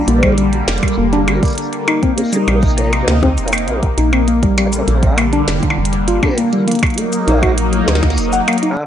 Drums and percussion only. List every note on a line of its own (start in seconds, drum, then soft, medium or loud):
0.08 closed hi-hat medium
0.23 kick loud
0.23 closed hi-hat soft
0.23 percussion blips medium
0.38 closed hi-hat medium
0.53 closed hi-hat soft
0.68 snare loud
0.68 closed hi-hat medium
0.78 closed hi-hat medium
0.83 kick loud
0.83 closed hi-hat soft
0.83 percussion blips medium
0.88 closed hi-hat soft
1.13 closed hi-hat soft
1.28 closed hi-hat medium
1.28 percussion blips medium
1.43 kick loud
1.43 closed hi-hat soft
1.45 closed hi-hat soft
1.48 closed hi-hat soft
1.50 closed hi-hat soft
1.53 closed hi-hat soft
1.55 closed hi-hat soft
1.58 closed hi-hat loud
1.73 closed hi-hat soft
1.88 closed hi-hat medium
1.88 percussion blips medium
2.03 kick loud
2.03 closed hi-hat soft
2.18 closed hi-hat medium
2.33 closed hi-hat soft
2.33 cabasa medium
2.48 closed hi-hat medium
2.48 percussion blips medium
2.63 kick loud
2.63 closed hi-hat soft
2.78 closed hi-hat medium
2.93 closed hi-hat soft
2.93 percussion blips medium
3.08 snare loud
3.08 closed hi-hat medium
3.23 kick loud
3.23 closed hi-hat soft
3.23 percussion blips medium
3.38 closed hi-hat medium
3.38 cabasa medium
3.48 closed hi-hat medium
3.53 closed hi-hat soft
3.53 cabasa medium
3.53 percussion blips medium
3.58 closed hi-hat medium
3.68 closed hi-hat medium
3.83 kick loud
3.83 closed hi-hat soft
3.98 closed hi-hat medium
4.13 closed hi-hat soft
4.13 percussion blips medium
4.28 closed hi-hat medium
4.43 kick loud
4.43 closed hi-hat soft
4.58 closed hi-hat medium
4.58 percussion blips medium
4.73 closed hi-hat soft
4.73 cabasa medium
4.88 closed hi-hat medium
5.03 kick loud
5.03 closed hi-hat soft
5.18 closed hi-hat medium
5.18 percussion blips medium
5.33 closed hi-hat soft
5.48 snare loud
5.48 closed hi-hat medium
5.63 kick loud
5.63 closed hi-hat soft
5.70 percussion blips medium
5.85 closed hi-hat medium
5.93 closed hi-hat soft
6.08 closed hi-hat medium
6.23 kick loud
6.23 closed hi-hat soft
6.23 percussion blips medium
6.38 closed hi-hat medium
6.53 closed hi-hat soft
6.68 closed hi-hat medium
6.71 closed hi-hat medium
6.75 closed hi-hat soft
6.79 closed hi-hat soft
6.83 kick loud
6.83 closed hi-hat soft
6.83 percussion blips medium
6.87 closed hi-hat soft
6.90 closed hi-hat soft
6.94 closed hi-hat soft
6.98 closed hi-hat medium
7.13 closed hi-hat soft
7.13 cabasa medium
7.28 closed hi-hat medium
7.43 kick loud
7.43 closed hi-hat soft
7.43 percussion blips medium
7.58 closed hi-hat medium
7.73 closed hi-hat soft
7.88 snare loud
7.88 closed hi-hat medium
7.88 percussion blips medium
7.95 snare medium
8.03 kick loud
8.03 snare medium
8.03 closed hi-hat soft
8.03 percussion blips medium
8.10 snare medium
8.18 closed hi-hat medium
8.18 cabasa medium
8.33 closed hi-hat soft
8.33 cabasa medium
8.48 closed hi-hat medium
8.48 percussion blips medium
8.53 closed hi-hat medium
8.58 closed hi-hat soft
8.63 closed hi-hat soft